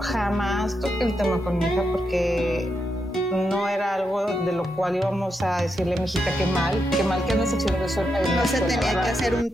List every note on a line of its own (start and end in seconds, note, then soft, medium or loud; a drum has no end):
0.00 0.11 C#3 soft
0.00 0.11 A3 soft
0.08 1.94 B1 loud
0.08 2.36 B2 medium
0.47 1.22 F#3 soft
0.85 2.33 A3 soft
0.85 1.24 G#4 medium
1.23 2.71 F#3 soft
1.23 1.34 A4 medium
1.61 2.39 F#4 medium
1.99 3.09 B1 medium
2.37 3.11 B2 soft
2.37 3.09 D#4 medium
3.14 3.50 F#4 medium
3.51 4.27 G#4 medium
4.27 4.99 F#4 medium
4.64 high tom soft
5.02 mid tom medium
5.40 mid tom medium
5.59 mid tom medium
5.78 floor tom medium
5.97 floor tom medium
6.16 6.69 C#2 loud
6.16 8.82 C#3 medium
6.16 6.53 C#3 medium
6.16 6.52 G#3 medium
6.16 7.64 C#4 medium
6.16 6.52 G#4 medium
6.16 kick medium
6.16 floor tom loud
6.16 crash medium
6.54 6.90 C#3 soft
6.54 6.66 B3 medium
6.54 6.65 B4 medium
6.73 7.26 C#2 medium
6.73 floor tom medium
6.92 7.29 C#3 medium
6.92 7.68 C#4 medium
6.92 7.28 C#4 medium
6.92 7.71 D#4 medium
6.92 8.90 G#4 medium
6.92 7.29 C#5 loud
6.92 snare loud
7.30 7.66 C#2 medium
7.30 7.67 C#3 medium
7.30 8.21 C#4 medium
7.30 8.25 C#5 loud
7.30 kick medium
7.30 floor tom medium
7.68 8.78 C#2 medium
7.68 8.04 C#3 medium
7.68 9.24 C#4 medium
7.68 8.82 E4 loud
7.68 kick medium
7.68 floor tom medium
8.05 8.41 C#3 medium
8.24 8.79 B3 medium
8.24 8.84 B4 loud
8.24 floor tom medium
8.43 8.80 C#3 medium
8.43 snare loud
8.81 9.17 B1 medium
8.81 9.43 B2 medium
8.81 9.19 B2 medium
8.81 9.43 G#3 medium
8.81 9.43 D#4 loud
8.81 9.43 G#4 medium
8.81 kick loud
9.19 9.43 B1 medium
9.19 9.43 B2 medium
9.19 9.43 F#3 medium
9.19 floor tom loud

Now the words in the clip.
jamás toqué el tema con mi hija porque no era algo de lo cual íbamos a decirle, mijita, qué mal, qué mal que andas haciendo eso. no se tenía que hacer un